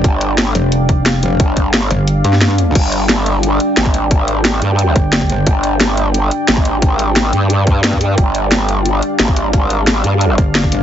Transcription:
<<
  \new Staff \with { instrumentName = "Ambient pad" } { \time 4/4 \key c \minor \tempo 4 = 177 << { f''1~ | f''1 | g''1~ | g''1~ |
g''1~ | g''1 | f''1~ | f''1 | } \\ { <g d' d''>1~ | <g d' d''>1 | <g d' d''>1~ | <g d' d''>1~ |
<g d' d''>1~ | <g d' d''>1~ | <g d' d''>1~ | <g d' d''>1 | } >> }
  \new Staff \with { instrumentName = "Wobble bass" } { \clef bass \time 4/4 \key c \minor g,,4. r2 r8 | g,,4. r2 r8 | g,,2~ g,,8 r8 aes,,4~ | aes,,4. g,4 r4. |
g,,2~ g,,8 r8 aes,,4~ | aes,,4. g,2~ g,8 | g,,2~ g,,8 r8 aes,,4~ | aes,,4. g,4 r4. | }
  \new Staff \with { instrumentName = "Wobble bass" } { \clef bass \time 4/4 \key c \minor r4. f,,2~ f,,8 | r4. g,,4 g,4. | r1 | r2 r8 g,,4. |
r1 | r1 | r1 | r2 r8 g,,4. | }
  \new DrumStaff \with { instrumentName = "Drums" } \drummode { \time 4/4 <hh bd>8 hh8 <hh sn>8 hh8 hh8 <hh bd>8 <hh sn>8 hh8 | <hh bd>8 <hh bd>8 <hh sn>8 hh8 hh8 hh16 sn16 <hh sn>8 hh8 | <cymc hh bd>8 hh8 <hh sn>8 hh8 hh8 hh8 <hh sn>16 bd16 hh8 | <hh bd>8 hh8 <hh sn>8 hh8 hh8 <hh bd>8 <hh sn>16 bd16 hh8 |
<hh bd>8 hh8 <hh sn>8 hh8 hh8 hh8 <hh sn>16 bd16 hh8 | <hh bd>8 hh8 <hh sn>8 hh8 hh8 <hh bd>8 <hh sn>16 bd16 hh8 | <hh bd>8 hh8 <hh sn>8 hh8 hh8 hh8 <hh sn>16 bd16 hh8 | <hh bd>8 hh8 <hh sn>8 hh8 hh8 <hh bd>8 <hh sn>16 bd16 hh8 | }
>>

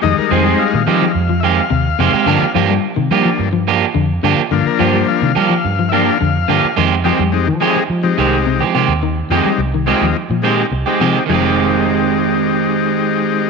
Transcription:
<<
  \new Staff \with { instrumentName = "Transistor combo organ" } { \time 4/4 \key f \dorian \tempo 4 = 106 ees''16 bes'16 c''8 f''4. <e'' f''>4.~ | <e'' f''>8 r2. r8 | f''16 bes'16 c''8 f''4. <e'' f''>4. | r8 <aes c' ees' g'>16 r16 <aes c' ees' g'>16 r16 <aes c' ees' aes'>8 r16 <aes c' ees' g'>4 r8. |
r8 <aes c' ees' g'>8 r8 <aes c' ees' f'>8 r8 <aes c' ees' g'>8 r16 <aes c' ees' g'>8. | <aes c' ees' g'>1 | }
  \new Staff \with { instrumentName = "Transistor combo organ" } { \time 4/4 \key f \dorian <g aes ees'>4. <g aes ees'>8 r2 | r4. <f bes d'>8 r2 | <f bes d'>4. r4 <f bes d'>8 r4 | r1 |
r1 | r1 | }
  \new Staff \with { instrumentName = "Clean electric guitar" } { \time 4/4 \key f \dorian r8 <ees aes c'>16 <aes c'>16 r8 <ees aes c' g'>16 r8. <ees aes c' g'>16 r8. <ees aes c' g'>16 <aes c' g'>16 | <f bes d' g'>16 r16 <f bes d' g'>16 r8. <f bes g'>16 r8. <f bes d' g'>16 r8. <f bes d' g'>16 r16 | r8 <f bes d' g'>16 r8. <f bes d' g'>16 r8. <f bes d' g'>16 r8. <f bes d' g'>16 r16 | <ees aes c' g'>16 r16 <ees aes c' g'>16 r8. <ees aes c' g'>16 r8. <ees aes c' g'>16 r8 <aes c' g'>16 <ees aes c' g'>16 r16 |
r8 <ees aes c' g'>16 r8. <ees aes c' g'>16 r8. <ees aes c' g'>16 r8 <aes c' g'>16 <ees aes c' g'>16 r16 | <ees aes c' g'>1 | }
  \new Staff \with { instrumentName = "Clean electric guitar" } { \clef bass \time 4/4 \key f \dorian ees8 f16 r8 ees8 f8 f8 r16 c8 c8 | d8 f16 g8 ees8 f8 f8 r16 d8 d8 | d8 f16 g8 ees8 f8 f8 r16 d8 d8 | ees8 f16 g8 ees8 r8 f8 r16 c8 c8 |
ees8 f16 g8 ees8 f8 f8 r8. c8 | f8 r2. r8 | }
  \new Staff \with { instrumentName = "Fingered electric bass" } { \clef bass \time 4/4 \key f \dorian f,16 r16 f,8 r16 bes,16 f16 r16 f,4 ees,8 f,16 r16 | g,16 r16 g,8 r16 c16 g16 r16 g,4 f,8 g,16 r16 | g,16 r16 g,8 r16 c16 g16 r16 g,4 f,8 g,16 r16 | f,8. f,8 f8. f8 c,8. f8 ees,16~ |
ees,8 f,16 r16 c,8. ees,16 r16 bes,8. c,16 r16 f16 r16 | f,,1 | }
>>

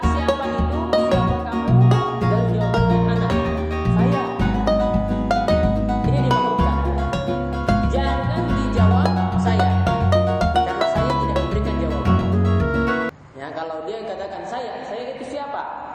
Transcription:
<<
  \new Staff \with { instrumentName = "Five-string banjo" } { \time 4/4 \key ees \minor \tempo 4 = 110 r8 des''8~ \tuplet 3/2 { des''4 ees''8 } des''4. aes'8~ | aes'4 bes'4 des''4. r8 | r8 ees''8~ \tuplet 3/2 { ees''4 f''8 } ees''4. ces''8~ | ces''4 des''4 f''4. r8 |
r8 aes''4 ges''8 f''8 ees''8 f''16 ges''8 fes''16~ | fes''16 ces''8 des''4. r4. r16 | }
  \new Staff \with { instrumentName = "Cavaquinho" } { \time 4/4 \key ees \minor <ges' bes' des'' ees''>16 <bes' des'' ees''>16 r16 <bes' des'' ees''>8 <bes' des'' ees''>8 <bes' des'' ees''>16 <ges' bes' des'' ees''>16 <bes' des'' ees''>16 r16 <bes' des'' ees''>8 <bes' des'' ees''>16 <ges' bes' des'' ees''>16 <bes' des'' ees''>16 | <aes' des'' f'' bes''>16 <des'' f'' bes''>16 r16 <des'' f'' bes''>8 <des'' f'' bes''>8 <des'' f'' bes''>16 <ees' g' des'' ees''>16 <g' des'' ees''>16 r16 <g' des'' ees''>8 <g' des'' ees''>16 <ees' g' des'' ees''>16 <g' des'' ees''>16 | <ees' aes' ces'' ges''>16 <aes' ces'' ges''>16 r16 <aes' ces'' ges''>8 <aes' ces'' ges''>8 <aes' ces'' ges''>16 <ees' aes' ces'' ges''>16 <aes' ces'' ges''>16 r16 <aes' ces'' ges''>8 <aes' ces'' ges''>16 <ees' aes' ces'' ges''>16 <aes' ces'' ges''>16 | <f' ces'' des'' f''>16 <ces'' des'' f''>16 r16 <ces'' des'' f''>8 <ces'' des'' f''>8 <ces'' des'' f''>16 <f' ces'' des'' f''>16 <ces'' des'' f''>16 r16 <ces'' des'' f''>8 <ces'' des'' f''>16 <f' ces'' des'' f''>16 <ces'' des'' f''>16 |
<f' bes' des'' ges''>16 <bes' des'' ges''>16 r16 <bes' des'' ges''>8 <bes' des'' ges''>8 <bes' des'' ges''>16 <f' bes' des'' ges''>16 <bes' des'' ges''>16 r16 <bes' des'' ges''>8 <bes' des'' ges''>16 <f' bes' des'' ges''>16 <bes' des'' ges''>16 | <fes' ces'' des'' fes''>16 <ces'' des'' fes''>16 r16 <ces'' des'' fes''>8 <ces'' des'' fes''>8 <ces'' des'' fes''>16 <ges' bes' des'' fes''>16 <bes' des'' fes''>16 r16 <bes' des'' fes''>8 <bes' des'' fes''>16 <ges' bes' des'' fes''>16 <bes' des'' fes''>16 | }
  \new Staff \with { instrumentName = "Clarinet" } { \time 4/4 \key ees \minor r1 | r1 | r1 | r1 |
r1 | r2 ges'8 aes'8 bes'8 ces''8 | }
  \new Staff \with { instrumentName = "Nylon-string guitar" } { \time 4/4 \key ees \minor << { <bes des' ges'>8 r16 <bes des' ges'>8 <bes des' ges'>8 <bes des' ges'>16 <bes des' ges'>8 r16 <bes des' ges'>8. <bes des' ges'>16 r16 | <aes des' f'>8 <aes des' f'>8. <aes des' f'>8. <bes des' g'>8 <bes des' g'>8. <bes des' g'>8. | <ges ces' ees'>16 r16 <ges ces' ees'>8 r16 <ges ces' ees'>8. <ges ces' ees'>16 r16 <ges ces' ees'>8. <ges ces' ees'>8. | <aes ces' f'>16 r16 <aes ces' f'>8 r16 <aes ces' f'>8. <aes ces' f'>8 <aes ces' f'>8 r16 <aes ces' f'>8. |
<des' f' bes'>8 <des' f' bes'>8. <des' f' bes'>8. <des' f' bes'>16 r16 <des' f' bes'>8 r16 <des' f' bes'>8. | <ces' fes' aes'>8 <ces' fes' aes'>8 r16 <ces' fes' aes'>8. <fes bes des'>8 <fes bes des'>8. <fes bes des'>8. | } \\ { ees4 bes,4 ees4 bes,4 | bes,4 f,4 ees4 bes,4 | aes,4 ees4 aes,4 ees4 | des4 aes,4 des4 aes,4 |
ges4 des4 ges4 des4 | des4 aes,4 ges,4 des4 | } >> }
  \new Staff \with { instrumentName = "Upright bass" } { \clef bass \time 4/4 \key ees \minor ees,4 ees,4 bes,,16 ees,8. ces,8 r8 | bes,,4 bes,,4 ees,16 ees,8. bes,,8 r8 | aes,,4 aes,,4 ees,16 aes,,8. c,8 r8 | des,4 des,4 aes,,16 des,8. bes,,8 aes,,8 |
ges,4 ges,4 des,16 ges,8. ees,8 r8 | des,4 des,4 ges,16 ges,8. des,8 r8 | }
>>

